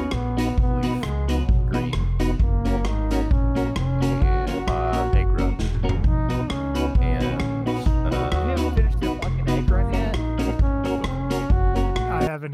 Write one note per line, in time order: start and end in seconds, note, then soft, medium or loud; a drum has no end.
0.00 0.15 C#4 medium
0.11 0.51 A#1 medium
0.11 0.58 B3 medium
0.11 cross-stick loud
0.37 0.49 B3 medium
0.37 0.48 D#4 medium
0.37 0.50 D#4 medium
0.37 0.49 F#4 medium
0.37 0.50 F#4 medium
0.37 0.49 B4 medium
0.37 0.50 B4 medium
0.37 closed hi-hat loud
0.57 0.96 B1 medium
0.57 1.06 B3 loud
0.57 kick loud
0.83 0.95 B3 medium
0.83 0.94 D#4 medium
0.83 0.95 D#4 medium
0.83 0.94 F#4 medium
0.83 0.96 F#4 medium
0.83 0.95 B4 medium
0.83 0.96 B4 medium
0.83 closed hi-hat medium
1.03 1.42 C#2 medium
1.03 1.30 G#3 medium
1.03 cross-stick loud
1.28 1.73 F#3 medium
1.28 1.41 B3 medium
1.28 1.40 D#4 medium
1.28 1.41 D#4 medium
1.28 1.40 F#4 medium
1.28 1.41 F#4 medium
1.28 1.40 B4 medium
1.28 1.41 B4 medium
1.28 closed hi-hat medium
1.49 1.87 B1 medium
1.49 kick loud
1.73 1.86 B3 medium
1.73 1.85 D#4 medium
1.73 1.86 D#4 medium
1.73 1.85 F#4 medium
1.73 1.86 F#4 medium
1.73 1.86 B4 medium
1.73 closed hi-hat medium
1.93 2.33 F1 medium
1.93 cross-stick loud
2.20 2.32 B3 medium
2.20 2.31 D#4 medium
2.20 2.32 D#4 medium
2.20 2.31 F#4 medium
2.20 2.32 F#4 medium
2.20 2.31 B4 medium
2.20 2.33 B4 medium
2.20 closed hi-hat medium
2.39 2.85 F#1 loud
2.39 2.89 A#3 medium
2.39 kick loud
2.65 2.77 A#3 medium
2.65 2.76 C#4 medium
2.65 2.78 C#4 medium
2.65 2.77 F#4 medium
2.65 2.78 F#4 medium
2.65 2.77 A#4 medium
2.65 2.78 A#4 medium
2.65 closed hi-hat medium
2.85 3.24 G#1 medium
2.85 3.32 D#4 loud
2.85 cross-stick loud
3.10 3.23 A#3 medium
3.10 3.22 C#4 medium
3.10 3.23 C#4 medium
3.10 3.22 F#4 medium
3.10 3.24 F#4 medium
3.10 3.22 A#4 medium
3.10 3.24 A#4 loud
3.10 closed hi-hat medium
3.30 3.70 A#1 medium
3.30 3.76 C#4 medium
3.30 muted clean electric guitar stroke soft
3.30 kick loud
3.55 3.68 A#3 medium
3.55 3.67 C#4 medium
3.55 3.68 C#4 medium
3.55 3.68 F#4 medium
3.55 3.69 F#4 medium
3.55 3.68 A#4 medium
3.55 3.69 A#4 medium
3.55 closed hi-hat medium
3.76 4.15 F1 medium
3.76 4.24 C#4 medium
3.76 cross-stick loud
4.01 4.13 A#3 medium
4.01 4.13 C#4 medium
4.01 4.14 C#4 medium
4.01 4.13 F#4 medium
4.01 4.14 F#4 medium
4.01 4.13 A#4 loud
4.01 4.14 A#4 medium
4.01 closed hi-hat medium
4.22 4.61 F#1 medium
4.22 4.48 F#4 loud
4.22 kick loud
4.46 4.59 A#3 medium
4.46 4.58 C#4 medium
4.46 4.60 C#4 medium
4.46 4.59 F#4 medium
4.46 4.60 F#4 medium
4.46 5.81 F#4 loud
4.46 4.59 A#4 medium
4.46 4.60 A#4 medium
4.46 closed hi-hat medium
4.67 5.06 A#1 medium
4.67 cross-stick loud
4.92 5.05 A#3 medium
4.92 5.04 C#4 medium
4.92 5.05 C#4 medium
4.92 5.04 F#4 medium
4.92 5.05 F#4 medium
4.92 5.05 A#4 medium
4.92 5.06 A#4 medium
4.92 closed hi-hat medium
5.13 5.52 F#1 medium
5.13 kick loud
5.38 5.50 A#3 medium
5.38 5.49 C#4 medium
5.38 5.51 C#4 medium
5.38 5.50 F#4 medium
5.38 5.51 F#4 medium
5.38 5.50 A#4 medium
5.38 5.51 A#4 medium
5.38 closed hi-hat medium
5.59 5.97 E1 medium
5.59 snare soft
5.74 mid tom medium
5.83 5.96 A#3 medium
5.83 5.95 C#4 medium
5.83 5.96 C#4 medium
5.83 5.95 F#4 medium
5.83 5.96 F#4 medium
5.83 5.95 A#4 medium
5.83 5.96 A#4 medium
5.89 floor tom loud
6.04 6.43 B1 loud
6.04 6.51 D#4 loud
6.04 kick loud
6.29 6.41 B3 medium
6.29 6.40 D#4 medium
6.29 6.42 D#4 medium
6.29 6.41 F#4 medium
6.29 6.42 F#4 medium
6.29 6.41 B4 medium
6.29 6.42 B4 medium
6.29 closed hi-hat medium
6.50 6.88 C#2 medium
6.50 6.95 C#4 medium
6.50 cross-stick loud
6.75 6.87 B3 medium
6.75 6.86 D#4 medium
6.75 6.87 D#4 medium
6.75 6.86 F#4 medium
6.75 6.88 F#4 medium
6.75 6.87 B4 loud
6.75 6.88 B4 medium
6.75 closed hi-hat medium
6.95 7.34 B1 medium
6.95 7.33 B3 medium
6.95 kick loud
7.20 7.33 B3 medium
7.20 7.31 D#4 medium
7.20 7.33 D#4 medium
7.20 7.32 F#4 medium
7.20 7.33 F#4 medium
7.20 7.32 B4 medium
7.20 7.33 B4 medium
7.20 closed hi-hat medium
7.31 7.67 C#4 medium
7.40 7.79 A#1 medium
7.40 cross-stick loud
7.66 7.85 B3 medium
7.66 7.78 B3 medium
7.66 7.77 D#4 medium
7.66 7.78 D#4 medium
7.66 7.77 F#4 medium
7.66 7.79 F#4 medium
7.66 7.78 B4 medium
7.66 7.79 B4 medium
7.66 open hi-hat medium
7.86 8.25 B1 loud
7.86 8.14 D#4 loud
7.86 kick loud
7.86 hi-hat pedal medium
8.11 8.23 B3 medium
8.11 8.22 D#4 medium
8.11 8.24 D#4 medium
8.11 8.23 F#4 medium
8.11 8.31 F#4 loud
8.11 8.24 F#4 medium
8.11 8.23 B4 loud
8.11 8.24 B4 medium
8.11 closed hi-hat medium
8.32 8.77 D#2 medium
8.32 8.74 F#4 loud
8.32 cross-stick loud
8.56 8.69 B3 medium
8.56 8.68 D#4 medium
8.56 8.69 D#4 medium
8.56 8.68 F#4 medium
8.56 8.69 F#4 medium
8.56 8.68 B4 medium
8.56 8.70 B4 medium
8.56 closed hi-hat medium
8.77 9.16 B1 medium
8.77 kick loud
9.02 9.14 B3 medium
9.02 9.13 D#4 medium
9.02 9.14 D#4 medium
9.02 9.14 F#4 medium
9.02 9.15 F#4 medium
9.02 9.14 B4 medium
9.02 9.15 B4 medium
9.02 closed hi-hat medium
9.22 9.61 F1 medium
9.22 cross-stick loud
9.47 9.59 B3 medium
9.47 9.59 D#4 medium
9.47 9.60 D#4 medium
9.47 9.59 F#4 medium
9.47 9.60 F#4 medium
9.47 9.59 B4 loud
9.47 9.60 B4 medium
9.47 closed hi-hat loud
9.68 10.07 F#1 loud
9.68 10.11 A#3 medium
9.68 kick loud
9.92 10.05 A#3 medium
9.92 10.04 C#4 medium
9.92 10.05 C#4 medium
9.92 10.04 F#4 medium
9.92 10.05 F#4 medium
9.92 10.05 A#4 medium
9.92 10.06 A#4 medium
9.92 closed hi-hat medium
10.13 10.52 A#1 medium
10.13 10.57 D#4 medium
10.13 cross-stick loud
10.38 10.50 A#3 medium
10.38 10.50 C#4 medium
10.38 10.51 C#4 medium
10.38 10.50 F#4 medium
10.38 10.51 F#4 loud
10.38 10.50 A#4 medium
10.38 10.51 A#4 loud
10.38 closed hi-hat medium
10.59 10.98 G#1 medium
10.59 11.03 C#4 loud
10.59 kick loud
10.84 10.96 A#3 medium
10.84 10.95 C#4 medium
10.84 10.96 C#4 medium
10.84 10.95 F#4 medium
10.84 10.97 F#4 medium
10.84 10.96 A#4 medium
10.84 10.97 A#4 medium
10.84 closed hi-hat medium
11.04 11.42 F1 medium
11.04 11.53 C#4 loud
11.04 cross-stick loud
11.29 11.42 A#3 medium
11.29 11.41 C#4 medium
11.29 11.42 C#4 medium
11.29 11.41 F#4 medium
11.29 11.42 F#4 medium
11.29 11.41 A#4 medium
11.29 11.43 A#4 loud
11.29 closed hi-hat loud
11.50 11.88 F#1 loud
11.50 11.76 F#4 loud
11.50 kick loud
11.74 11.87 A#3 medium
11.74 11.86 C#4 medium
11.74 11.87 C#4 medium
11.74 11.86 F#4 medium
11.74 11.88 F#4 medium
11.74 12.27 F#4 loud
11.74 11.86 A#4 loud
11.74 11.88 A#4 medium
11.74 closed hi-hat medium
11.95 12.27 A#1 medium
11.95 cross-stick loud
12.20 12.27 A#3 medium
12.20 12.27 C#4 medium
12.20 12.27 F#4 medium
12.20 12.27 A#4 loud
12.20 12.27 A#4 medium
12.20 closed hi-hat medium